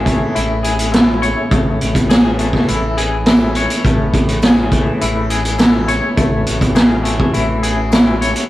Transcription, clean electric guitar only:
Already playing: E4 G#4 C#5
0.05 A3
0.35 E4
0.63 G#4
0.92 E4
1.22 C#5
1.51 A3
2.10 G#4
2.39 A3
2.69 E4
2.97 G#4
3.27 E4
3.56 C#5
3.86 A3
4.44 G#4
4.72 A3
5.02 E4
5.30 G#4
5.58 E4
5.88 C#5
6.17 A3
6.75 G#4
7.04 A3
7.34 E4
7.63 G#4
7.93 E4
8.21 C#5

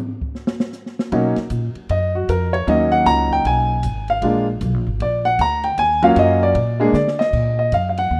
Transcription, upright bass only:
1.12 B2
1.37 muted upright bass stroke
1.50 A#2
1.75 muted upright bass stroke
1.90 F#2
2.29 F2
2.67 D#2
3.06 C#2
3.45 B1
3.83 G#1
4.22 A#1
4.61 B1
4.74 A#1
4.87 G#1
5.00 A#1
5.39 D2
5.78 D#2
6.16 F#2
6.55 A#2
6.93 D3
7.33 A#2
7.72 F#2
8.11 D#2

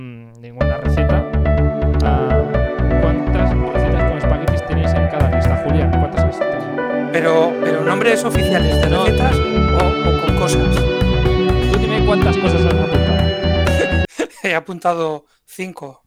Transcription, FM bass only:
0.61 D2
0.85 D2
0.97 D2
1.09 D2
1.33 D2
1.45 D2
1.57 D2
1.82 D2
1.94 D2
2.06 D2
2.30 D2
2.54 B1
2.78 B1
2.90 B1
3.02 B1
3.27 B1
3.39 B1
3.51 B1
3.75 B1
3.87 B1
3.99 B1
4.23 B1
4.48 E2
4.72 E2
4.84 E2
4.96 E2
5.20 E2
5.33 E2
5.45 E2
5.69 E2
5.81 E2
5.93 E2
6.17 E2
8.35 D2
8.59 D2
8.71 D2
8.83 D2
9.07 D2
9.19 D2
9.32 D2
9.56 D2
9.68 D2
9.80 D2
10.04 D2
10.28 B1
10.53 B1
10.65 B1
10.77 B1
11.01 B1
11.13 B1
11.25 B1
11.49 B1
11.62 B1
11.74 B1
11.98 B1
12.22 E2
12.46 E2
12.58 E2
12.70 E2
12.95 E2
13.07 E2
13.19 E2
13.43 E2
13.55 E2
13.67 E2
13.91 E2

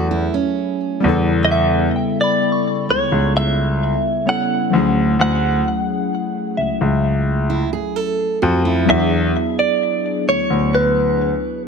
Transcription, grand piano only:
Already playing: E2
1.04 E2
2.89 C#2
3.12 C#2
4.73 D2
5.19 D2
6.58 C#2
6.81 C#2
8.43 F2
8.89 E2
10.27 D2
10.50 D2

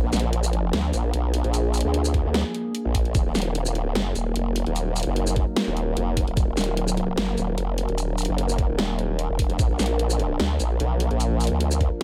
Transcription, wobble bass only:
0.03 A#1
0.13 A#1
0.73 D2
0.93 A#1
1.13 B1
1.44 A#1
1.84 D2
2.25 D2
2.85 A#1
3.15 D#1
3.26 D#1
3.35 D#1
3.77 D1
3.95 F#1
4.15 D#1
4.36 F1
4.66 D#1
5.07 F#1
5.67 D#1
5.97 F1
6.28 D#1
6.37 D#1
6.48 D#1
6.57 D#1
7.18 F#1
7.38 D#1
7.58 F1
7.89 D#1
8.29 F#1
8.69 D#1
9.30 F1
9.50 F1
9.59 A#1
9.70 A#1
9.79 A#1
10.40 D2
10.60 A#1
10.80 B1
11.11 A#1
11.51 D2

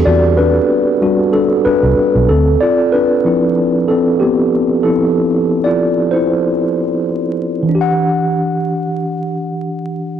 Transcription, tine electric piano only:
Already playing: B3 C4 D4 G4 G#4 A4
0.05 F#4 D5
0.37 D4 B4
1.02 G3 D4 F#4
1.33 D4 A4
1.65 D4 B4
2.29 C4 A4
2.61 F4 D5
2.92 D4 B4
3.25 F3 C4 E4
3.88 C4 A4
4.20 B3 G4
4.83 F3 C4 E4 A4
5.64 F4 D5
6.11 E4 C5
7.63 E3
7.69 D4
7.75 G4
7.81 F#5

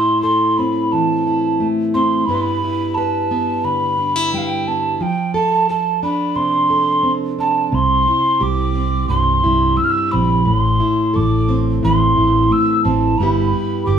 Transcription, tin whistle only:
Already playing: C6
0.22 C6
0.58 B5
0.92 A5
1.94 C6
2.26 B5
2.34 C6
2.41 B5
2.95 A5
3.64 B5
4.34 G5
4.38 F5
4.47 G5
4.67 A5
5.02 G5
5.35 A5
5.69 A5
6.03 B5
6.36 C6
7.40 A5
7.75 C6
8.43 D6
9.09 C6
9.77 E6
9.84 F6
9.90 E6
10.12 B5
10.45 B5
10.58 C6
11.16 D6
11.84 C6
12.52 E6
12.84 A5
13.18 B5
13.86 D6

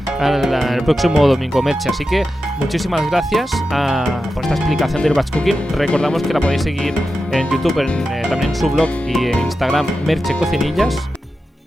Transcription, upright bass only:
Already playing: A#1
0.61 A#2
0.98 G2
1.16 F2
2.07 C2
2.61 A#1
3.52 F2
4.07 F2
4.97 C2
5.52 A#1
6.42 F2
6.97 F2
7.87 F2
8.42 A#1
9.33 F2
9.88 F2
10.79 C2

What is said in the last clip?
al, próximo domingo merche. Así que muchísimas gracias ah, por esta explicación del batch cooking. Recordamos que la podéis seguir en YouTube, en, eh, también en su blog y en Instagram Merche Cocinillas.